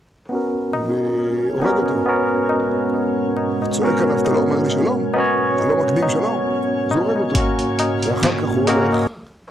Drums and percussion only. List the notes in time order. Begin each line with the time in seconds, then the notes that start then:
0.29 tabla na
0.73 tabla na
0.98 tabla na
1.18 tabla na
1.62 tabla na
1.86 tabla na
2.05 tabla na
2.49 tabla na
2.73 tabla na
2.94 tabla na
3.37 tabla na
3.62 tabla na
3.82 tabla na
4.25 tabla na
4.50 tabla na
4.70 tabla na
5.14 tabla na
5.38 tabla na
5.59 tabla na
6.02 tabla na
6.27 tabla na
6.47 tabla na
6.91 tabla na
7.16 tabla na
7.35 kick, closed hi-hat, tabla na
7.59 closed hi-hat
7.79 closed hi-hat, tabla na
8.02 closed hi-hat, tabla na
8.23 snare, closed hi-hat, tabla na
8.67 closed hi-hat, tabla na
8.92 tabla na